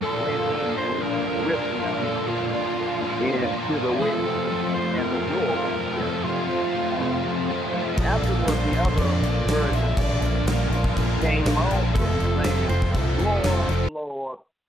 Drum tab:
CC |----------------|----------------|----------------|----------------|
SD |----------------|----------------|----------------|----------------|
BD |----------------|----------------|----------------|----------------|

CC |x-x-x-x-x-x-x-x-|x-x-x-x-x-x-x-x-|x-x-x-x-x-x-x-x-|
SD |----o-------o---|----o-------o---|----o-------o---|
BD |o------oo-------|o------oo-------|o------oo-------|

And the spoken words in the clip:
went in with him in, to the wedding, and the door was shut. Afterward, the other virgins came also, saying, Lord, Lord,